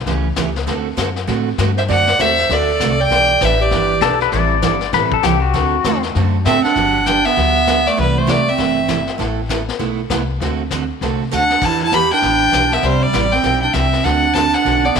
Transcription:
0.06 C#2 C#3 E3 A3 C#4 G4, brush sweep, kick, snare
0.36 C#2 C#3 E3 A3 C#4 G4, kick, snare, hi-hat pedal
0.56 snare
0.67 D2 D3 A3 C4 F#4 A4, brush sweep, kick, snare
0.97 F#2 D3 A3 C4 F#4 A4, kick, snare, hi-hat pedal
1.16 snare
1.27 A2 D3 A3 C4 F#4 A4, brush sweep, kick, snare
1.58 G2 D3 A3 C4 F#4 A4, kick, snare, hi-hat pedal
1.77 C5 E5, snare
1.88 F#2 D3 A3 C4 F#4 A4 D5 F#5, brush sweep, kick, snare
2.07 snare
2.19 E2 D3 A3 C4 F#4 A4 C5 E5, kick, snare, hi-hat pedal
2.38 snare
2.50 D2 D3 A3 C4 F#4 A4 D5, brush sweep, kick, snare
2.80 C2 D3 A3 C4 F#4 A4, kick, snare, hi-hat pedal
3.01 D5 G5
3.11 B1 E3 B3 D4 G4, brush sweep, kick, snare
3.41 A1 E3 B3 D4 G4 B4, kick, snare, hi-hat pedal
3.45 E5
3.61 G4 D5
3.71 G1 E3 B3 D4 G4, brush sweep, kick, snare
4.01 B1 E3 B3 D4 G4 A4, kick, snare, hi-hat pedal
4.20 B4, snare
4.32 A1 E3 G3 C4 E4 A4 D5, brush sweep, kick, snare
4.62 G1 E3 G3 C4 E4 A4, kick, snare, hi-hat pedal
4.81 snare
4.93 A1 E3 G3 C4 E4 A4 B4, brush sweep, kick, snare
5.12 A4, kick
5.23 C2 E3 G3 C4 E4 G4 A4, kick, snare, hi-hat pedal
5.42 F#4
5.54 D2 D3 A3 C4 F#4 A4, brush sweep, kick, snare
5.84 E2 D3 A3 C4 F#4 A4, kick, snare, hi-hat pedal
6.03 snare
6.15 F#2 D3 A3 C4 F#4 A4, brush sweep, kick, snare
6.45 A2 D3 A3 C4 F#4 A4 E5, kick, snare, hi-hat pedal
6.64 D4 F#5, muted upright bass stroke, snare
6.75 G1 D3 F#3 B3 D4 G4, brush sweep, kick, snare
7.06 D3 F#3 B3 D4 G4 G5, kick, snare, hi-hat pedal
7.25 B3 E5, snare
7.36 D2 D3 F#3 B3 D4 G4, brush sweep, kick, snare
7.67 D3 F#3 B3 D4 G4, kick, snare, hi-hat pedal
7.86 A3 D5, snare
7.97 C2 C3 E3 G3 A3 E4 G4 B4, brush sweep, kick, snare
8.18 A3 C5
8.27 C3 E3 A3 E4 G4 D5, kick, snare, hi-hat pedal
8.31 A3
8.49 C4 E5
8.57 G1 C3 E3 A3 E4 G4, brush sweep, kick, snare
8.88 C3 E3 A3 E4 G4, kick, snare, hi-hat pedal
9.07 snare
9.18 A1 A3 B3 E4 A4, brush sweep, kick, snare
9.49 A3 B3 E4 A4, kick, snare, hi-hat pedal
9.68 snare
9.79 B1 A3 B3 E4 A4, brush sweep, kick, snare
10.10 C2 A3 B3 E4 A4, kick, snare, hi-hat pedal
10.40 D2 D3 A3 C4 F#4 A4, brush sweep, kick, snare
10.71 D3 A3 C4 F#4 A4, kick, snare, hi-hat pedal
11.01 C2 D3 A3 C4 F#4 A4, brush sweep, kick, snare
11.31 D2 D3 A3 C4 D4 F#4 A4 F#5, hi-hat pedal
11.50 snare
11.62 E2 E3 B3 D4 G4 A5, brush sweep, kick, snare, crash
11.66 E4
11.79 E4, snare
11.84 A5
11.92 E3 B3 D4 G4 B5, kick, snare, hi-hat pedal
12.11 D4 G5, snare
12.22 A1 E3 B3 D4 G4, brush sweep, kick, snare
12.52 B1 E3 B3 D4 G4, kick, snare, hi-hat pedal
12.71 B3 E5, snare
12.82 C2 C3 G3 C4 E4 G4 C5, brush sweep, kick, snare
13.03 G3 D5
13.13 A1 C3 G3 C4 E4 G4, kick, snare, hi-hat pedal
13.32 C4 G5, snare
13.43 B1 C3 G3 C4 E4 G4, brush sweep, kick, snare
13.62 D4 G5
13.73 C2 C3 G3 C4 E4 G4 E5, kick, snare, hi-hat pedal
13.93 snare
14.04 D2 D3 A3 C4 D4 F#4 A4 F#5, brush sweep, kick, snare
14.34 D3 A3 C4 D4 F#4 A4 A5, kick, snare, hi-hat pedal
14.53 D4 F#5, snare
14.65 B1 D3 A3 C4 F#4 A4, brush sweep, kick, snare
14.85 B3 D5
14.95 A1 D3 A3 C4 F#4 A4 E5, kick, snare, hi-hat pedal

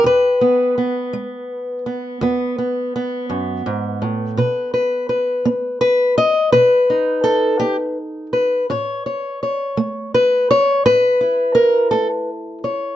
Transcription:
0.04 E2 B4
0.41 B3
0.78 B3
1.13 G#3
1.86 B3
2.21 E2 B3
2.58 B3
2.96 B3
3.30 F#2
3.66 G#2
4.02 A2
4.37 B2 B4
4.74 B4
5.09 B4
5.45 B3
5.81 B4
6.18 D#5
6.52 B2 B4
6.90 D#4
7.24 A4
7.60 B3 G4
8.33 B4
8.70 A2 C#5
9.06 C#5
9.43 C#5
9.77 A3
10.14 B4
10.51 C#5
10.86 A2 B4
11.21 E4
11.55 A#4
11.91 A3 A4
12.64 C#5

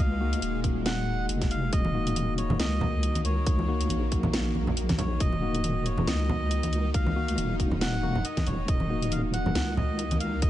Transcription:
Already playing: C#2 D#3 G#3 A#3 D#4 F#4
0.00 F5
0.21 A#3 D#4 F#4
0.33 closed hi-hat
0.42 D#1, closed hi-hat
0.64 kick, closed hi-hat
0.86 F#5, snare, closed hi-hat
1.29 F1, closed hi-hat
1.42 kick, snare, closed hi-hat
1.51 F5, closed hi-hat
1.73 D#1 D#3 A#3 D#5, kick, closed hi-hat
1.85 high conga
1.95 A#3 D#4 F#4
2.07 closed hi-hat
2.16 closed hi-hat, high conga
2.38 C#5, closed hi-hat
2.50 high conga, low conga
2.60 C#2 D#5, snare, closed hi-hat
2.81 high conga, low conga
3.03 closed hi-hat
3.15 closed hi-hat, high conga
3.25 C#5, closed hi-hat
3.47 kick, closed hi-hat
3.59 high conga
3.68 A#3 D#4 F#4
3.81 closed hi-hat
3.89 A#1, closed hi-hat, high conga
4.12 kick, closed hi-hat
4.23 high conga, low conga
4.33 snare, closed hi-hat
4.55 high conga
4.67 low conga
4.77 closed hi-hat
4.89 kick, snare, closed hi-hat, high conga
4.98 C#5, closed hi-hat, low conga
5.20 D#1 D#4 D#5, kick, closed hi-hat
5.33 high conga
5.42 A#3 D#4 F#4
5.55 closed hi-hat
5.64 closed hi-hat, high conga
5.86 C#5, closed hi-hat
5.97 high conga, low conga
6.07 C#2 D#5, snare, closed hi-hat
6.29 high conga, low conga
6.51 closed hi-hat
6.63 closed hi-hat, high conga
6.73 closed hi-hat
6.94 F5, kick, closed hi-hat
7.06 high conga
7.16 A#3 D#4 F#4
7.28 closed hi-hat
7.37 D#1, closed hi-hat, high conga
7.60 kick, closed hi-hat
7.71 high conga, low conga
7.81 F#5, snare, closed hi-hat
8.03 A#3 D#4 F#4, high conga
8.15 low conga
8.25 D#5, closed hi-hat
8.37 kick, snare, closed hi-hat, high conga
8.46 D#1 C#5, closed hi-hat, low conga
8.68 D#1 A#3 D#5, kick, closed hi-hat
8.80 high conga
8.90 A#3 D#4 F#4
9.02 closed hi-hat
9.11 F5, closed hi-hat, high conga
9.34 F#5, closed hi-hat
9.46 high conga, low conga
9.55 C#2, snare, closed hi-hat
9.77 D#5, high conga, low conga
9.99 closed hi-hat
10.11 closed hi-hat, high conga
10.20 F5, closed hi-hat
10.42 D#5, kick, closed hi-hat

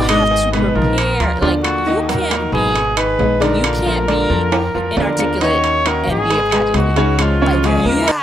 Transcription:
Already playing: G#1 B2 B3 B4
0.08 D#3 G#3 B3 D#4 G#4 D#5, high timbale, claves
0.31 D#3 D#4 G#4
0.52 B2 D#3 G#3 B3 D#4 G#4 B4, high timbale, low timbale
0.75 A#1 F3 F4 A#4
0.98 muted nylon-string guitar stroke, high timbale, claves
1.20 D2 F3 F4 A#4, high timbale
1.41 D#2 D3 A#3 D4 F4 D5, low timbale
1.63 A#3 D4 F4 F#4, high timbale, claves
1.86 D#3 A#3 D#4 F#4 D#5
2.08 F#3 F#4 A#4, high timbale
2.30 D#3 A#3 D#4 F#4, high timbale, low timbale, claves
2.52 G#1 B2 G#4 B4
2.74 muted nylon-string guitar stroke, high timbale
2.97 D#3 D#4 G#4 B4, high timbale, claves
3.19 A#1 G#3 B3 D#4 G#4, low timbale
3.40 D3 G#3 B3 D4 D#4 G#4 A#4 D5, high timbale
3.62 D3 A#3 D4 F4, high timbale, claves
3.86 F3 F4 A#4
4.08 D3 A#3 D4 F4 D5, high timbale, low timbale
4.30 F2 F3 F4 A#4
4.51 muted nylon-string guitar stroke, high timbale, claves
4.74 F2 F3 F4 A#4
4.96 D#2 D3 A#3 D4 F4 A#4 D5, low timbale
5.18 A#3 D4 F4, low timbale, claves
5.40 D#3 A#3 C#4 D#4 F#4 C#5 D#5, high timbale
5.64 high timbale
5.85 D#3 A#3 C#4 D#4 F#4 A#4 D#5, high timbale, claves
6.07 G#1 G#4
6.29 G#3 G#4 B4, muted nylon-string guitar stroke, high timbale
6.51 G#3 G#4 B4, high timbale, claves
6.73 C#2 G#3 B3 D#4 F#4 G#4, high timbale, low timbale
6.96 C#3 G#3 B3 C#4 D#4 G#4 C#5, high timbale
7.18 C#3 F3 G#3 C#4 F4, high timbale, claves
7.42 C#3 C#4 C#5
7.63 C#3 F3 G#3 C#4 F4 G#4, high timbale
7.85 D#2 A#3 A#4
8.07 D#3 D#4 D#5, muted nylon-string guitar stroke, high timbale, claves

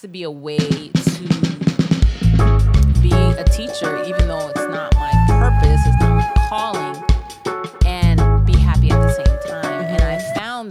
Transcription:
0.58 snare
0.71 snare
0.95 snare
1.07 snare
1.30 snare
1.43 snare
1.67 snare
1.79 snare
1.91 snare
2.02 kick, crash
2.23 A1, closed hi-hat
2.39 G#1 E4 G#4 C#5, closed hi-hat
2.59 closed hi-hat
2.74 C#2, kick, cross-stick, closed hi-hat
2.95 B1, closed hi-hat
3.11 A1 E4 G#4 C#5, closed hi-hat
3.32 closed hi-hat
3.47 D5, kick, closed hi-hat
3.68 muted clean electric guitar stroke, closed hi-hat
3.83 D4 F#4 C#5, closed hi-hat
4.04 closed hi-hat
4.19 kick, cross-stick, closed hi-hat
4.40 closed hi-hat
4.55 D4 F#4 C#5, closed hi-hat
4.92 A5, kick, closed hi-hat
5.12 A1, closed hi-hat
5.28 G#1 E4 G#4 C#5 G#5, closed hi-hat
5.63 C#2, kick, cross-stick, closed hi-hat
5.85 B1, closed hi-hat
6.00 A1 E4 G#4 C#5, closed hi-hat
6.21 closed hi-hat
6.36 kick, closed hi-hat
6.58 muted clean electric guitar stroke, closed hi-hat
6.73 F#4 A4 C#5, closed hi-hat
6.94 closed hi-hat
7.09 kick, cross-stick, closed hi-hat
7.30 closed hi-hat
7.45 F#4 A4 C#5, closed hi-hat
7.66 closed hi-hat
7.81 kick, closed hi-hat
8.02 A1, closed hi-hat
8.18 G#1 E4 G#4 C#5, closed hi-hat
8.53 C#2, kick, cross-stick, closed hi-hat
8.74 B1, closed hi-hat
8.90 A1 E4 G#4 C#5, cross-stick, closed hi-hat
9.26 D5, kick, closed hi-hat
9.48 muted clean electric guitar stroke, closed hi-hat
9.63 D4 F#4 C#5 E5, closed hi-hat
9.98 kick, cross-stick, closed hi-hat
10.19 closed hi-hat
10.35 closed hi-hat

